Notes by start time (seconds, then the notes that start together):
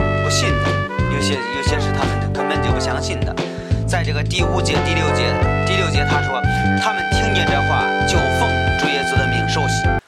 Already playing: G1 G3 D4 F#4
0.00 A4 D5 E5
0.18 closed hi-hat
0.31 closed hi-hat
0.43 D5
0.50 kick, closed hi-hat
0.66 snare, clap, closed hi-hat
0.89 C5
0.99 B1, kick, closed hi-hat
1.20 G2, closed hi-hat
1.32 B4, closed hi-hat
1.53 muted fretless electric bass stroke, closed hi-hat
1.66 G1 G3 D4 A4 F#5, kick, closed hi-hat
1.71 D5
1.81 G4
1.87 closed hi-hat
2.02 G1, snare, clap, closed hi-hat
2.22 closed hi-hat
2.35 G3 D4 G4 A4 F#5, closed hi-hat
2.39 D5
2.55 E1, closed hi-hat
2.69 F1 F3 C4 G4 A4, kick, closed hi-hat
2.73 E5
2.90 closed hi-hat
3.04 closed hi-hat
3.22 kick, closed hi-hat
3.39 snare, clap, closed hi-hat
3.58 muted fretless electric bass stroke
3.71 A1, kick, closed hi-hat
3.93 closed hi-hat
4.05 closed hi-hat
4.26 closed hi-hat
4.39 G1 F3 C4 G4 A4, kick, closed hi-hat
4.43 D5
4.60 closed hi-hat
4.72 F#1 F#3 D#4 A4 C5, clap, closed hi-hat
4.76 F#5, snare
4.94 closed hi-hat
5.07 F#3 D#4 A4 C5, closed hi-hat
5.11 D#5
5.28 closed hi-hat
5.41 G1 G3 D4 A4 B4 E5, kick, closed hi-hat
5.45 F#5
5.63 closed hi-hat
5.76 closed hi-hat
5.94 F#5, kick, closed hi-hat
6.11 snare, clap, closed hi-hat
6.44 B1 G5, kick, closed hi-hat
6.64 G2, closed hi-hat
6.77 closed hi-hat
6.98 muted fretless electric bass stroke, closed hi-hat
7.11 G1 G3 D4 A4 B4, kick, closed hi-hat
7.15 G5
7.32 closed hi-hat
7.47 G1, snare, clap, closed hi-hat
7.67 closed hi-hat
7.80 G3 D4 A4 B4, closed hi-hat
7.84 G5
8.00 E1, closed hi-hat
8.13 F1 F3 C4 G4 A4, kick, closed hi-hat
8.17 E5
8.36 closed hi-hat
8.49 closed hi-hat
8.67 kick, snare, closed hi-hat
8.83 snare, clap, closed hi-hat
9.03 muted fretless electric bass stroke, closed hi-hat
9.16 A1, kick, closed hi-hat
9.38 closed hi-hat
9.50 closed hi-hat
9.83 G1 F3 C4 G4 A4, kick, closed hi-hat
9.88 F5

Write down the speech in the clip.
不信的，有些有些是他们根本就不相信的。在这个第五节、第六节、第六节，他说：“他们听见这话，就奉主耶稣的命受洗。